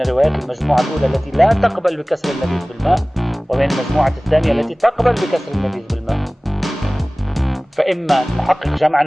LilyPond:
<<
  \new Staff \with { instrumentName = "Fingered electric bass" } { \clef bass \time 4/4 \key bes \mixolydian \tempo 4 = 82 r16 d,16 r16 d,16 r16 d,16 r16 d,16 g,16 r4 f,16 r16 aes,,16 | r16 bes,,16 r16 bes,,16 r16 bes,,16 r16 bes,,16 bes,16 r8 bes,,16 r8 g,16 r16 | r16 g,,16 r16 g,,16 r16 g,,16 r16 g,,16 c,16 r4 bes,,16 r16 d,16 | }
  \new DrumStaff \with { instrumentName = "Drums" } \drummode { \time 4/4 <hh bd>16 hh16 hh16 hh16 <hh sn>16 hh16 <hh bd>16 hh16 <hh bd>16 hh16 hh16 hh16 <hh sn>16 hh16 hh16 hh16 | <hh bd>16 hh16 hh16 hh16 <hh sn>16 hh16 <hh bd>16 hh16 <hh bd>16 hh16 hh16 hh16 <hh sn>16 hh16 <hh bd>16 hh16 | <hh bd>16 hh16 hh16 hh16 <hh sn>16 hh16 <hh bd>16 hh16 <hh bd>16 hh16 hh16 hh16 <hh sn>16 hh16 hh16 hh16 | }
>>